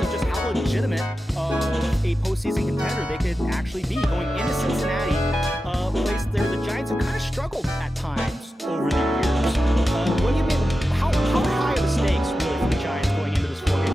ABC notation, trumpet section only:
X:1
M:4/4
L:1/8
Q:"Swing" 1/4=189
K:A
V:1 name="Trumpet section"
z2 [^DAcf] z3 [DG^Bf] z | z [EBcg]3 z4 | z [E^Acf]3 z4 | z3 [DAce]3 z2 |
z2 [EBdg] z3 [EBdg] z | [Ecg]4- [Ecg] z3 | [EBd=g] z2 [EAcg] z4 | [K:D] z8 |
z8 | z8 | z8 |]